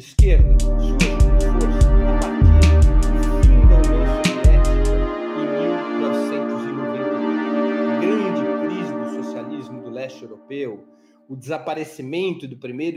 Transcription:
0.19 808-style bass D#1, analog synth pad A#3 D4 D#4 G4 D5, kick, closed hi-hat
0.39 808-style bass D#1, kick
0.60 closed hi-hat
1.00 snare, closed hi-hat
1.20 808-style bass D#1, kick, closed hi-hat
1.40 closed hi-hat
1.61 closed hi-hat
1.81 808-style bass D#1, kick, closed hi-hat
2.22 closed hi-hat
2.42 808-style bass D#2, kick
2.62 snare, closed hi-hat
2.82 808-style bass D#1, kick, closed hi-hat
3.03 closed hi-hat
3.23 closed hi-hat
3.43 808-style bass F1, analog synth pad C4 F4 G#4 D#5, kick, closed hi-hat
3.64 808-style bass F1, kick
3.84 closed hi-hat
4.24 snare, closed hi-hat
4.44 808-style bass F1, kick, closed hi-hat
4.65 closed hi-hat
4.85 closed hi-hat
5.05 analog synth pad A#3 D4 D5
6.68 analog synth pad A#3 D4 D#4 G4 D5

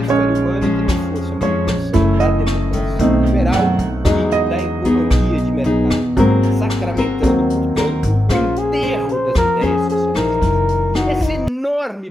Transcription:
Already playing: upright bass A#1, nylon-string guitar A#2 F3 G#3 C#4, grand piano C5
0.08 grand piano G#3 C#4 C#5, closed hi-hat
0.35 closed hi-hat
0.61 nylon-string guitar F3 G#3 C#4, kick, closed hi-hat
0.88 upright bass F2, nylon-string guitar F2, kick, cross-stick, closed hi-hat
1.15 closed hi-hat
1.41 upright bass F2, nylon-string guitar F3 G#3 C#4, grand piano C#5, closed hi-hat
1.67 upright bass A#1, kick, cross-stick, closed hi-hat
1.93 upright bass F#1, nylon-string guitar F#2 E3 A3 C#4, grand piano A3 E4, kick, closed hi-hat
2.20 grand piano D#5, closed hi-hat
2.47 cross-stick, closed hi-hat
2.73 nylon-string guitar D#3 A3, kick, closed hi-hat
2.99 upright bass B1, nylon-string guitar B2, grand piano A3 C4 D#4, kick, closed hi-hat
3.26 closed hi-hat
3.52 upright bass F#2, nylon-string guitar D#3 A3 C4, grand piano F#5, cross-stick, closed hi-hat
3.79 upright bass B1, kick, closed hi-hat
4.04 upright bass E2, nylon-string guitar E3 B3 D#4 G#4, grand piano F#3 G#3 D#4, kick, cross-stick, closed hi-hat
4.31 grand piano D#5, closed hi-hat
4.58 closed hi-hat
4.84 nylon-string guitar B3 D#4 G#4, kick, closed hi-hat
5.10 upright bass B1, nylon-string guitar B2, kick, cross-stick, closed hi-hat
5.38 closed hi-hat
5.64 upright bass B1, nylon-string guitar B3 D#4 G#4, closed hi-hat
5.90 upright bass E2, kick, cross-stick, closed hi-hat
6.17 upright bass G#1, grand piano F#3 A#3 C4, nylon-string guitar G#3 C4 F#4 A#4, kick, closed hi-hat
6.43 closed hi-hat
6.70 cross-stick, closed hi-hat
6.97 nylon-string guitar C4 F#4 A#4, kick, closed hi-hat
7.22 upright bass D#2, nylon-string guitar D#3, grand piano F#3 A#3 C4, kick, closed hi-hat
7.50 closed hi-hat
7.76 upright bass D#2, nylon-string guitar C4 F#4 A#4, cross-stick, closed hi-hat
8.03 upright bass G#1, kick, closed hi-hat
8.29 upright bass A#1, nylon-string guitar A#3 C#4 G#4 C5, flugelhorn F4, kick, cross-stick, closed hi-hat
8.56 flugelhorn G#4, closed hi-hat
8.82 nylon-string guitar C#4 G#4 C5, closed hi-hat
9.09 flugelhorn C5, closed hi-hat
9.35 upright bass F2, nylon-string guitar F3, flugelhorn A#4, kick, cross-stick, closed hi-hat
9.61 upright bass F2, nylon-string guitar C#4 G#4 C5, flugelhorn G#4, closed hi-hat
9.89 flugelhorn G#4, closed hi-hat
10.14 upright bass A#1, nylon-string guitar E3 A#3 D#4, flugelhorn A#4, cross-stick, closed hi-hat
10.40 upright bass F#1, nylon-string guitar F#2, kick, closed hi-hat
10.69 closed hi-hat
10.94 nylon-string guitar E3 A#3 D#4, flugelhorn F#4, cross-stick, closed hi-hat
11.21 flugelhorn D#4, kick, closed hi-hat

